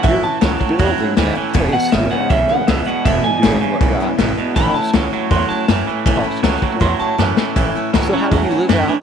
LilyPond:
<<
  \new Staff \with { instrumentName = "Clean electric guitar" } { \time 4/4 \key a \major \tempo 4 = 160 e''8 a''2. r8 | r8 fis''8 e''8 fis''8 e''8 fis''8 e''8 fis''8 | e''8 gis''2. r8 | b''8 a''8 r4 c'''8 a''4 r8 |
r2 c'''8 a''4 r8 | r4. cis'8 cis'8 cis'4 d'8 | }
  \new Staff \with { instrumentName = "Steel-string acoustic guitar" } { \time 4/4 \key a \major <a, e a cis' e'>8 <a cis' e'>8 <a, e a cis' e'>8 <a cis' e'>8 <e a cis' e'>8 <a cis' e'>8 <a, e a cis' e'>8 <a cis' e'>8 | <e, b, e gis b e'>8 <e gis b e'>8 <e, b, e gis b e'>8 <e gis b e'>8 <e gis b e'>8 <e gis b e'>8 <e, b, e gis b e'>8 <e gis b e'>8 | <e, b, e gis b e'>8 <e gis b e'>8 <e, b, e gis b e'>8 <e gis b e'>8 <e gis b e'>8 <e gis b e'>8 <e, b, e gis b e'>8 <e gis b e'>8 | <a, e a cis' e'>8 <a cis' e'>8 <a, e a cis' e'>8 <a cis' e'>8 <e a cis' e'>8 <a cis' e'>8 <a, e a cis' e'>8 <a cis' e'>8 |
<a, e a cis' e'>8 <a cis' e'>8 <a, e a cis' e'>8 <a cis' e'>8 <e a cis' e'>8 <a cis' e'>8 <a, e a cis' e'>8 <a cis' e'>8 | <a, e a cis' e'>8 <a cis' e'>8 <a, e a cis' e'>8 <a cis' e'>8 <e a cis' e'>8 <a cis' e'>8 <a, e a cis' e'>8 <a cis' e'>8 | }
  \new Staff \with { instrumentName = "Clean electric guitar" } { \clef bass \time 4/4 \key a \major <a, e>4 <a, fis>8 <a, fis>8 <a, fis>4 <a, e>8 <a, e>8 | <e, b,>4 <e, cis>8 <e, cis>8 <e, cis>4 <e, b,>8 <e, b,>8 | <e, b,>4 <e, cis>8 <e, cis>8 <e, cis>4 <e, b,>8 <e, b,>8 | <a, e>4 <a, fis>8 <a, fis>8 <a, fis>4 <a, e>8 <a, e>8 |
<a, e>4 <a, fis>8 <a, fis>8 <a, fis>4 <a, e>8 <a, e>8 | <a, e>4 <a, fis>8 <a, fis>8 <a, fis>4 <a, e>8 <a, e>8 | }
  \new Staff \with { instrumentName = "Upright bass" } { \clef bass \time 4/4 \key a \major a,,8 r8 cis,8 r8 e,8 r8 d,8 r8 | e,,8 r8 gis,,8 r8 b,,8 r8 cis,8 r8 | e,,8 r8 gis,,8 r8 b,,8 r8 gis,,8 r8 | a,,8 r8 cis,8 r8 e,8 r8 fis,8 r8 |
a,,8 r8 cis,8 r8 e,8 r8 fis,8 r8 | a,,8 r8 cis,8 r8 e,8 r8 fis,8 r8 | }
  \new DrumStaff \with { instrumentName = "Drums" } \drummode { \time 4/4 <hho bd>4 <hho sn>8 bd8 <hho bd>4 <hho sn>4 | <hho bd>4 <hho sn>4 <hho bd>4 <hho sn>4 | <hho bd>4 <hho sn>4 <hho bd>4 <hho sn>4 | <hho bd>4 <hho sn>4 <hho bd>4 <hho sn>4 |
<hho bd>4 <hho sn>8 bd8 <hho bd>4 sn8 sn8 | <hho bd>4 <hho sn>4 <hho bd>4 <hho sn>4 | }
>>